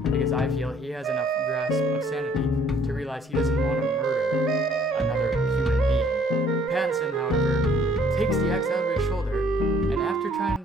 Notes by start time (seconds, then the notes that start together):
0.04 B1 D#3 B3 C#4 G#4
0.13 A4
0.38 B1
1.04 D#5
1.69 D#3 B3 C#4 A4 C#5
2.03 A4
2.34 C#2 D#3 C4 C#4 G#4
2.69 A#1
3.33 C#2 D#3 C4 C#4 G#4 A#4
3.58 C5
3.81 C#5
4.03 C5
4.32 D#3 C4 C#4 G#4
4.47 D#5
4.70 D#5
4.92 C#5
5.00 A#1
5.14 C5
5.32 C2 A#4
5.66 C2
5.80 C#5
6.02 C5
6.30 E3 A#3 C4 G#4
6.47 A#4
6.68 C5
6.90 A#4
7.12 G#4
7.30 C#2 E3 A#3 C4 A#4
7.64 G1 G#4
7.96 F1 C5
8.28 F3 G#3 D#4 G4 A#4
8.66 C5
8.96 G1 G#4
9.31 G4
9.60 F3 G#3 D#4 G4
9.83 G1
9.96 F4
10.30 D#4
10.49 G#1